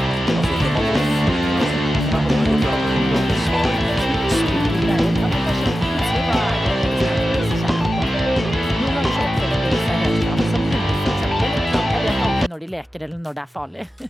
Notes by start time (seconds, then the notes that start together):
Already playing: C2 C3 G3 C4
0.11 crash
0.27 A1 A2 E3, snare, crash
0.43 E2 E3 B3 E4, kick, crash
0.60 D2 D3 A3 D4, kick, crash
0.77 A2 A3 E4 A4, kick, crash
0.93 D2 D3 A3 D4, snare, crash
1.11 crash
1.27 F2 F3 C4 F4, kick, crash
1.45 crash
1.60 D2 D3 A3 D4, snare, crash
1.78 crash
1.95 D2 D3 A3, kick, crash
2.11 D2 D3 A3, kick, crash
2.28 D2 D3 A3, snare, crash
2.45 D2 D3 A3, kick, crash
2.61 C2 C3 G3 C4, kick, crash
2.79 crash
2.97 high tom
3.15 snare
3.29 A1 A2 E3 A3, kick, crash
3.47 E2 E3 B3 E4, kick, crash
3.54 A5
3.64 A1 A2 E3 A3 G5, kick, snare, crash
3.78 E5, kick, crash
3.89 D5
3.97 C2 C3 G3 C4, kick, crash
4.02 C5
4.11 A4, kick, crash
4.23 G4
4.31 A1 A2 E3 A3 E4, kick, snare, crash
4.44 D#4
4.48 kick, crash
4.56 D4
4.65 A1 A2 E3 E4, kick, crash
4.82 A1 A2 E3, kick, crash
4.98 A1 A2 E3, kick, snare, crash
5.15 A1 A2 E3, kick, crash
5.32 C2 C3 G3 C4, kick, crash
5.49 kick, crash
5.66 A1 A2 E3, kick, snare, crash
5.82 E2 E3 B3 E4, kick, crash
5.98 A1 A2 E3 A3 G5, kick, crash
6.14 E2 E3 B3 E4, kick, crash
6.30 A1 A2 E3 A3, kick, crash
6.34 snare
6.49 E5, kick, crash
6.65 C2 C3 G3 C4, kick, crash
6.70 D5
6.83 C5, kick, crash
6.99 A1 A2 E3 A3, kick, snare, crash
7.17 kick, crash
7.33 A1 A2 E3, kick, crash
7.51 A1 A2 E3, kick, crash
7.67 A1 A2 E3 C6, kick, snare, crash
7.81 A5, crash
7.85 A1 A2 E3, kick
7.92 G5
8.02 C2 C3 G3 C4 E5, kick, crash
8.14 D5
8.19 kick, crash
8.26 C5
8.36 A1 A2 E3 A4, kick, snare, crash
8.46 A4
8.53 E2 E3 B3 E4, kick, crash
8.69 A1 A2 E3 A3, kick, crash
8.87 E2 E3 B3 E4, kick, crash
9.03 A1 A2 E3 A3 C6, kick, snare, crash
9.17 A5, crash
9.21 kick
9.27 G5
9.37 C2 C3 G3 C4 E5, kick, crash
9.51 D5, kick, crash
9.64 C5
9.71 A1 A2 E3 A3 A4, kick, snare, crash
9.86 A4, kick, crash
10.04 A1 A2 E3, kick, crash
10.21 A1 A2 E3, kick, crash
10.37 A1 A2 E3, kick, snare, crash
10.54 A1 A2 E3, kick, crash
10.70 G1 G2 D3 G3, kick, crash
10.89 kick, crash
11.05 kick, snare, crash
11.23 kick, crash
11.32 A5
11.39 A1 A2 E3 A3 G5, kick, crash
11.53 E3 D5, crash
11.57 E2 B3 E4, kick
11.64 E5
11.73 A1 A2 E3 A3 A5, kick, snare, crash
11.86 G5, crash
11.91 kick
11.98 D5
12.07 C2 C3 G3 C4 E5, kick, crash
12.19 A5
12.24 G5, kick, crash
12.41 A1 A2 E3 A3 D5, kick, snare, crash